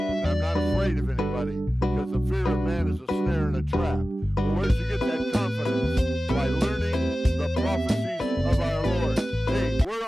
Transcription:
0.00 0.12 G3 medium
0.00 0.39 G3 medium
0.00 0.12 D4 medium
0.00 0.39 D4 medium
0.00 0.11 F#4 medium
0.00 0.39 F#4 medium
0.00 0.11 B4 medium
0.00 0.25 E5 medium
0.09 muted fingered electric bass stroke soft
0.24 0.74 E2 medium
0.24 0.84 D5 medium
0.55 1.03 G3 medium
0.55 0.76 G3 medium
0.55 1.03 D4 medium
0.55 0.76 D4 medium
0.55 0.75 F#4 medium
0.55 1.03 F#4 medium
0.55 0.75 B4 medium
0.72 1.19 B1 medium
1.18 1.64 G1 medium
1.18 1.66 G3 medium
1.18 1.40 G3 medium
1.18 1.66 D4 medium
1.18 1.39 D4 medium
1.18 1.39 F#4 medium
1.18 1.66 A4 loud
1.18 1.39 B4 medium
1.67 1.96 B1 medium
1.81 2.30 G3 medium
1.81 2.03 G3 medium
1.81 2.30 D4 medium
1.81 2.03 D4 medium
1.81 2.30 F#4 medium
1.81 2.03 F#4 medium
1.81 2.02 B4 medium
2.14 2.75 B1 medium
2.46 2.94 G3 medium
2.46 2.67 G3 medium
2.46 2.67 D4 medium
2.46 2.94 D4 medium
2.46 2.66 F#4 medium
2.46 2.95 F#4 loud
2.46 2.66 B4 medium
2.79 2.93 E2 medium
3.09 3.58 G3 medium
3.09 3.30 G3 medium
3.09 3.30 D4 medium
3.09 3.58 D4 medium
3.09 3.30 F#4 medium
3.09 3.58 F#4 medium
3.09 3.29 B4 medium
3.09 muted fingered electric bass stroke soft
3.26 3.70 D2 medium
3.73 4.03 E1 loud
3.73 4.21 G3 medium
3.73 3.94 G3 medium
3.73 4.21 D4 medium
3.73 3.94 D4 medium
3.73 3.94 F#4 medium
3.73 4.22 G4 medium
3.73 3.93 B4 medium
4.22 4.66 G1 medium
4.37 4.70 G3 medium
4.37 4.58 G3 medium
4.37 4.70 D4 medium
4.37 4.58 D4 medium
4.37 4.58 F#4 medium
4.37 4.70 F#4 medium
4.37 4.57 B4 medium
4.64 4.70 A#4 medium
4.70 4.99 A1 medium
4.70 5.65 B4 medium
4.70 kick loud
4.70 closed hi-hat medium
5.01 5.22 G3 medium
5.01 5.49 B3 medium
5.01 5.49 C4 medium
5.01 5.22 C4 medium
5.01 5.21 E4 medium
5.01 5.49 G4 medium
5.01 5.21 B4 medium
5.01 closed hi-hat soft
5.19 muted fingered electric bass stroke soft
5.33 5.84 A2 medium
5.33 snare medium
5.33 closed hi-hat medium
5.33 tambourine medium
5.65 5.86 G3 medium
5.65 6.13 B3 medium
5.65 6.13 C4 medium
5.65 5.85 C4 medium
5.65 5.85 E4 medium
5.65 6.14 G4 medium
5.65 5.85 B4 medium
5.65 5.98 B4 medium
5.65 closed hi-hat medium
5.83 6.32 E2 medium
5.97 6.30 C5 medium
5.97 kick medium
5.97 closed hi-hat medium
6.28 6.74 C2 loud
6.28 6.50 G3 medium
6.28 6.77 B3 medium
6.28 6.77 C4 medium
6.28 6.49 C4 medium
6.28 6.49 E4 medium
6.28 6.77 G4 medium
6.28 6.49 B4 medium
6.28 6.93 B4 medium
6.28 closed hi-hat medium
6.61 snare loud
6.61 closed hi-hat medium
6.61 tambourine loud
6.79 7.07 E2 medium
6.93 7.14 G3 medium
6.93 7.41 A3 medium
6.93 7.41 C4 medium
6.93 7.13 C4 medium
6.93 7.13 E4 medium
6.93 7.41 G4 medium
6.93 7.13 B4 medium
6.93 7.53 C5 medium
6.93 closed hi-hat medium
7.25 7.85 E2 medium
7.25 kick loud
7.25 closed hi-hat medium
7.56 7.77 G3 medium
7.56 8.04 B3 medium
7.56 7.77 C4 medium
7.56 8.04 C4 medium
7.56 7.76 E4 medium
7.56 8.04 G4 medium
7.56 7.76 B4 medium
7.56 8.20 E5 loud
7.56 closed hi-hat medium
7.89 8.04 A2 loud
7.89 snare loud
7.89 closed hi-hat medium
7.89 tambourine loud
8.20 8.41 G3 medium
8.20 8.68 B3 medium
8.20 8.68 C4 medium
8.20 8.40 C4 medium
8.20 8.40 E4 medium
8.20 8.68 A4 medium
8.20 8.40 B4 medium
8.20 8.86 D5 medium
8.20 muted fingered electric bass stroke soft
8.20 closed hi-hat medium
8.37 8.80 G1 medium
8.53 kick medium
8.53 closed hi-hat medium
8.84 9.13 A1 medium
8.84 9.04 G3 medium
8.84 9.31 A3 medium
8.84 9.31 C4 medium
8.84 9.04 C4 medium
8.84 9.04 E4 medium
8.84 9.32 G4 medium
8.84 9.03 B4 medium
8.84 9.15 C5 medium
8.84 closed hi-hat medium
9.16 9.49 B4 medium
9.16 snare loud
9.16 closed hi-hat medium
9.16 tambourine loud
9.33 9.76 A1 medium
9.47 9.68 G3 medium
9.47 9.80 A3 medium
9.47 9.80 C4 medium
9.47 9.68 C4 medium
9.47 9.67 E4 medium
9.47 9.80 G4 medium
9.47 9.67 B4 medium
9.47 9.82 C5 medium
9.47 closed hi-hat medium
9.79 9.85 E1 loud
9.79 9.85 E5 medium
9.79 kick loud
9.79 closed hi-hat medium

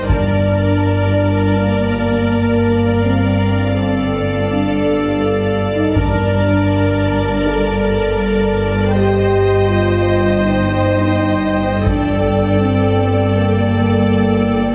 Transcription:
0.09 5.93 G1 soft
0.09 5.93 G2 soft
0.09 1.54 D4 medium
0.09 3.74 A#4 soft
0.09 5.93 D5 soft
0.09 3.01 A5 soft
0.09 taiko soft
1.57 3.04 A#3 medium
3.05 4.48 C4 medium
3.05 5.94 F5 soft
3.78 5.98 A4 soft
4.51 5.23 D4 medium
5.74 5.96 D#4 medium
5.96 11.83 G1 soft
5.96 11.83 G2 medium
5.96 7.46 D4 medium
5.96 8.89 A#4 soft
5.96 8.89 D5 soft
5.96 8.89 A5 soft
5.96 taiko soft
7.47 8.94 A4 medium
8.92 9.66 G4 medium
8.92 11.83 C5 soft
8.92 11.87 D#5 medium
8.92 14.75 G5 medium
9.67 10.40 F4 medium
10.40 11.12 D#4 medium
11.14 11.62 D#4 medium
11.86 14.75 G1 soft
11.86 14.75 G2 medium
11.86 12.56 D4 medium
11.86 14.75 A4 soft
11.86 14.75 D5 soft
11.86 taiko soft
12.60 13.33 C4 medium
13.35 14.75 A#3 medium

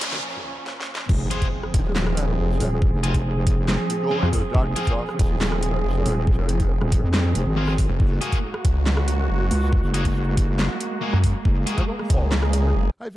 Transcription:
0.00 1.06 A#2 medium
0.00 1.06 F3 medium
0.00 1.06 C#4 medium
0.00 snare loud
0.00 closed hi-hat medium
0.00 riser medium
0.12 snare loud
0.66 snare medium
0.80 snare medium
0.95 snare loud
1.09 1.29 F1 loud
1.09 7.96 F3 medium
1.09 7.96 C4 medium
1.09 7.96 G#4 medium
1.09 kick loud
1.09 crash loud
1.09 impact medium
1.31 1.46 C4 medium
1.31 1.46 F4 medium
1.31 1.46 G#4 medium
1.31 closed hi-hat medium
1.42 kick medium
1.42 closed hi-hat soft
1.63 cross-stick medium
1.74 2.37 D#1 medium
1.74 kick loud
1.74 closed hi-hat medium
1.96 snare loud
1.96 clap medium
2.07 cross-stick medium
2.17 closed hi-hat medium
2.39 2.59 F1 loud
2.60 2.91 D#1 medium
2.60 open hi-hat medium
2.82 kick loud
2.93 3.77 F1 loud
3.03 3.13 C4 medium
3.03 3.13 F4 medium
3.03 3.13 G#4 medium
3.03 closed hi-hat medium
3.14 kick medium
3.14 closed hi-hat soft
3.47 kick loud
3.47 closed hi-hat medium
3.68 snare loud
3.68 clap medium
3.90 closed hi-hat medium
4.11 4.27 C4 medium
4.11 4.27 F4 medium
4.11 4.27 G#4 medium
4.22 4.42 F2 loud
4.33 kick medium
4.33 open hi-hat medium
4.55 4.74 F1 loud
4.55 kick loud
4.76 4.91 C4 medium
4.76 4.91 F4 medium
4.76 4.91 G#4 medium
4.76 closed hi-hat medium
4.87 kick medium
4.87 closed hi-hat soft
5.09 cross-stick medium
5.19 5.82 D#1 loud
5.19 kick loud
5.19 closed hi-hat medium
5.41 snare loud
5.41 clap medium
5.52 cross-stick medium
5.63 closed hi-hat medium
5.84 6.04 F1 loud
6.06 6.36 D#1 loud
6.06 open hi-hat medium
6.27 kick loud
6.38 6.80 F1 loud
6.49 closed hi-hat medium
6.60 kick medium
6.60 closed hi-hat soft
6.81 7.01 D#1 loud
6.81 cross-stick medium
6.92 kick loud
6.92 closed hi-hat medium
7.03 7.33 F2 medium
7.14 snare loud
7.14 clap medium
7.35 7.44 F1 medium
7.35 closed hi-hat medium
7.46 7.88 G#1 medium
7.56 7.72 C4 medium
7.56 7.72 F4 medium
7.56 7.72 G#4 medium
7.68 cross-stick medium
7.78 kick medium
7.78 open hi-hat medium
7.89 7.98 F1 loud
8.00 8.20 F#1 loud
8.00 12.91 G#3 medium
8.00 12.91 A#3 medium
8.00 11.42 F#4 medium
8.00 kick loud
8.21 8.37 A#3 medium
8.21 8.37 F#4 medium
8.21 8.37 G#4 medium
8.21 closed hi-hat medium
8.32 kick medium
8.32 closed hi-hat soft
8.54 cross-stick medium
8.65 9.28 C#2 loud
8.65 kick loud
8.65 closed hi-hat medium
8.86 snare loud
8.86 clap medium
8.97 cross-stick medium
9.08 closed hi-hat medium
9.29 9.49 F#1 loud
9.51 9.82 C#2 loud
9.51 open hi-hat loud
9.73 kick loud
9.83 10.68 F#1 loud
9.94 10.04 A#3 medium
9.94 10.04 F#4 medium
9.94 10.04 G#4 medium
9.94 closed hi-hat medium
10.05 kick medium
10.05 closed hi-hat soft
10.37 kick loud
10.37 closed hi-hat medium
10.59 snare loud
10.59 clap medium
10.80 closed hi-hat medium
11.02 11.17 A#3 medium
11.02 11.17 F#4 medium
11.02 11.17 G#4 medium
11.13 11.33 F#2 loud
11.24 kick medium
11.24 open hi-hat loud
11.45 11.65 F#1 loud
11.45 12.91 G#4 medium
11.45 kick loud
11.66 11.82 A#3 medium
11.66 11.82 F#4 medium
11.66 11.82 G#4 medium
11.66 closed hi-hat medium
11.78 kick medium
11.78 closed hi-hat soft
11.99 cross-stick medium
12.10 12.73 C#2 loud
12.10 kick loud
12.10 closed hi-hat medium
12.32 snare loud
12.32 clap medium
12.43 cross-stick medium
12.53 closed hi-hat medium
12.75 12.91 F#1 loud

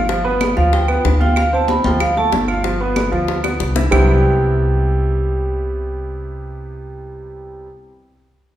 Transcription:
0.00 0.51 G1 medium
0.09 0.22 F3 medium
0.09 0.22 F4 medium
0.09 high bongo medium
0.09 high conga soft
0.25 0.51 B3 medium
0.25 0.51 B4 medium
0.25 high conga soft
0.41 high bongo medium
0.41 high conga medium
0.41 claves medium
0.57 1.01 D2 medium
0.57 0.83 F3 medium
0.57 0.83 F4 medium
0.57 0.72 F5 medium
0.57 high bongo soft
0.57 high conga soft
0.73 1.03 G5 medium
0.73 high bongo medium
0.73 high conga soft
0.88 1.15 B3 medium
0.88 1.15 B4 medium
0.88 high bongo soft
0.88 high conga soft
0.88 claves medium
1.05 1.79 D2 medium
1.05 high bongo medium
1.05 low bongo medium
1.05 high conga soft
1.20 1.47 F4 medium
1.20 1.47 F5 medium
1.20 1.37 G5 medium
1.20 high bongo soft
1.20 high conga medium
1.36 1.53 F5 medium
1.36 high bongo medium
1.36 high conga soft
1.36 claves medium
1.53 1.79 C4 medium
1.53 1.79 C5 medium
1.53 1.69 A5 medium
1.53 high conga soft
1.68 1.85 B5 medium
1.68 high bongo medium
1.68 high conga medium
1.84 2.29 D2 medium
1.84 2.11 F3 medium
1.84 2.11 F4 medium
1.84 2.00 G5 medium
1.84 high conga loud
2.00 2.16 F5 medium
2.00 high bongo medium
2.00 high conga soft
2.00 claves medium
2.16 2.43 A3 medium
2.16 2.43 A4 medium
2.16 2.27 A5 loud
2.16 high conga soft
2.32 3.07 G1 medium
2.32 high bongo medium
2.32 low bongo medium
2.32 high conga medium
2.48 2.61 F4 medium
2.48 2.61 F5 medium
2.48 claves medium
2.64 2.77 F3 medium
2.64 2.77 F4 medium
2.64 high bongo medium
2.64 high conga soft
2.80 3.07 B3 medium
2.80 3.07 B4 medium
2.80 high conga soft
2.96 high bongo medium
2.96 high conga medium
2.96 claves medium
3.11 3.57 D2 medium
3.11 3.38 F3 medium
3.11 3.38 F4 medium
3.11 high bongo soft
3.11 high conga soft
3.28 high bongo medium
3.28 high conga soft
3.43 3.70 B3 medium
3.43 3.70 B4 medium
3.43 high bongo medium
3.43 high conga soft
3.43 claves medium
3.60 3.88 C2 medium
3.60 high bongo medium
3.60 high conga soft
3.76 3.89 E4 medium
3.76 3.89 E5 medium
3.76 low bongo medium
3.76 high conga medium
3.91 7.67 C2 medium
3.91 7.66 C3 medium
3.91 7.66 G3 medium
3.91 7.66 B3 medium
3.91 7.66 C4 medium
3.91 7.67 E4 medium
3.91 7.67 G4 medium
3.91 low bongo medium
3.91 low conga medium
3.91 claves loud

